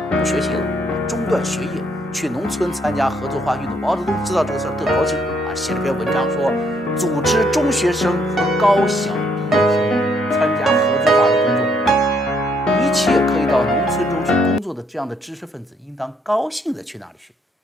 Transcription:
0.00 0.12 G#2 soft
0.00 0.13 C#3 soft
0.00 0.13 F3 soft
0.00 0.12 D#4 medium
0.00 0.13 F4 medium
0.11 2.40 D#2 soft
0.11 1.26 F#3 soft
0.11 4.03 D#4 medium
0.50 2.00 A#2 soft
0.89 2.40 D#3 soft
1.27 2.40 F#3 soft
2.45 3.62 C#2 soft
2.85 3.63 G#2 soft
3.25 3.65 C#3 soft
3.67 4.84 C#2 soft
4.07 4.85 G#2 soft
4.07 4.45 G#5 soft
4.48 4.87 C#3 soft
4.48 4.85 C#5 soft
4.87 7.21 D#2 soft
4.87 6.04 F#4 medium
4.87 6.04 A#4 medium
4.87 6.10 D#5 medium
5.29 6.06 D#3 soft
5.69 7.21 F#3 soft
6.07 6.85 D#3 soft
6.07 7.21 F#4 soft
6.07 7.21 A#4 soft
6.07 6.81 C#5 medium
6.48 7.23 A#3 soft
6.87 7.24 D#3 soft
7.24 9.48 D#2 soft
7.24 8.35 F#4 soft
7.24 8.35 G#4 soft
7.24 8.34 B4 medium
7.63 8.37 D#3 soft
8.01 9.48 F#3 medium
8.37 9.14 D#3 soft
8.37 9.49 B4 soft
8.37 9.19 F#5 medium
8.77 9.50 G#3 medium
9.15 9.52 D#3 medium
9.52 11.82 G#2 medium
9.52 10.65 G#4 medium
9.52 10.65 B4 medium
9.52 10.71 D#5 medium
9.91 10.68 B3 medium
10.30 11.06 D#4 medium
10.66 11.45 B3 medium
10.66 11.07 C#5 medium
11.07 11.84 D#4 medium
11.07 11.82 G#4 medium
11.07 11.82 B4 medium
11.07 11.88 D#5 loud
11.47 11.85 B3 medium
11.86 13.03 C#2 medium
11.86 13.85 C#5 medium
11.86 13.84 G#5 loud
12.27 13.04 C#3 soft
12.67 13.06 F#3 soft
12.67 13.04 D#4 medium
13.07 14.24 C#2 medium
13.07 14.24 G#3 medium
13.07 14.24 C#4 medium
13.07 14.31 F4 medium
13.48 14.26 C#3 soft
13.48 13.67 D#5 medium
13.68 13.87 F5 medium
13.87 14.26 F3 soft
13.87 14.25 G#5 soft
14.28 14.58 F#2 soft
14.28 14.58 A#3 medium
14.28 14.58 C#4 medium
14.28 14.58 F#4 medium

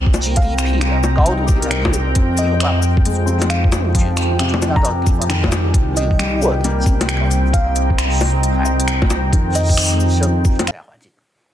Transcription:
0.00 2.14 C2 medium
0.00 3.62 C4 medium
0.00 0.72 F4 medium
0.00 10.71 G5 medium
0.00 2.80 A#5 medium
0.06 kick loud
0.14 closed hi-hat soft
0.14 low bongo medium
0.14 cabasa medium
0.36 0.74 F5 loud
0.36 kick loud
0.36 closed hi-hat medium
0.58 finger snap medium
0.58 closed hi-hat medium
0.58 cabasa medium
0.81 finger snap loud
0.81 closed hi-hat medium
1.04 low bongo medium
1.04 cabasa medium
1.18 kick loud
1.26 2.35 D#4 medium
1.26 closed hi-hat medium
1.46 2.51 G4 medium
1.46 kick loud
1.46 cabasa medium
1.60 2.62 A#4 medium
1.60 closed hi-hat medium
1.71 finger snap loud
1.71 closed hi-hat medium
1.85 kick medium
1.85 low bongo medium
1.94 closed hi-hat soft
1.94 cabasa medium
2.15 5.72 F2 medium
2.15 3.24 C4 medium
2.15 6.64 F4 medium
2.15 kick loud
2.15 closed hi-hat medium
2.37 3.02 D#5 medium
2.37 closed hi-hat medium
2.37 cabasa medium
2.60 finger snap loud
2.60 closed hi-hat medium
2.83 cabasa medium
2.97 kick loud
3.05 4.75 G#3 medium
3.05 closed hi-hat medium
3.26 4.88 C4 medium
3.26 cabasa medium
3.38 5.03 D#4 medium
3.38 closed hi-hat medium
3.38 low bongo medium
3.50 3.74 F5 medium
3.50 finger snap loud
3.50 closed hi-hat medium
3.64 kick loud
3.72 closed hi-hat soft
3.72 low bongo medium
3.72 cabasa medium
3.78 5.74 G#5 medium
3.95 5.65 F3 medium
3.95 kick loud
3.95 closed hi-hat medium
4.17 finger snap medium
4.17 closed hi-hat medium
4.17 cabasa medium
4.39 5.92 C3 medium
4.39 finger snap loud
4.39 closed hi-hat medium
4.54 low bongo medium
4.62 closed hi-hat soft
4.62 low bongo medium
4.62 cabasa medium
4.76 5.07 A#5 medium
4.76 kick loud
4.85 closed hi-hat medium
5.07 kick loud
5.07 cabasa medium
5.22 closed hi-hat medium
5.29 5.92 D#3 medium
5.29 finger snap medium
5.29 closed hi-hat medium
5.43 kick medium
5.43 low bongo medium
5.48 6.09 G3 medium
5.52 closed hi-hat soft
5.52 low bongo medium
5.52 cabasa medium
5.74 9.31 C2 medium
5.74 10.71 C4 medium
5.74 kick loud
5.74 closed hi-hat medium
5.97 6.61 D#5 medium
5.97 closed hi-hat medium
5.97 cabasa medium
6.11 kick medium
6.15 6.63 G3 medium
6.15 10.71 C5 medium
6.15 10.71 D#5 medium
6.15 finger snap loud
6.15 closed hi-hat medium
6.42 10.62 A#5 medium
6.42 cabasa medium
6.64 8.34 G3 medium
6.64 8.34 A#3 medium
6.64 closed hi-hat medium
6.86 kick loud
6.86 cabasa medium
7.01 closed hi-hat medium
7.01 low bongo medium
7.09 finger snap loud
7.09 closed hi-hat medium
7.31 closed hi-hat soft
7.31 cabasa medium
7.53 7.90 F5 medium
7.53 kick loud
7.53 closed hi-hat medium
7.76 closed hi-hat medium
7.76 cabasa medium
7.90 kick medium
7.98 finger snap loud
7.98 closed hi-hat medium
8.21 low bongo soft
8.21 cabasa medium
8.43 closed hi-hat medium
8.66 cabasa medium
8.80 closed hi-hat medium
8.88 finger snap loud
8.88 closed hi-hat medium
9.02 kick loud
9.02 low bongo medium
9.10 closed hi-hat soft
9.10 low bongo medium
9.10 cabasa medium
9.32 10.71 F2 medium
9.32 10.71 D#3 medium
9.32 10.71 F4 medium
9.32 kick loud
9.32 closed hi-hat medium
9.55 10.19 D#5 medium
9.55 closed hi-hat medium
9.55 cabasa medium
9.69 kick medium
9.77 finger snap loud
9.77 closed hi-hat medium
10.00 cabasa medium
10.23 closed hi-hat medium
10.45 kick loud
10.45 cabasa medium
10.59 closed hi-hat medium
10.59 low bongo medium
10.67 finger snap loud
10.67 closed hi-hat medium

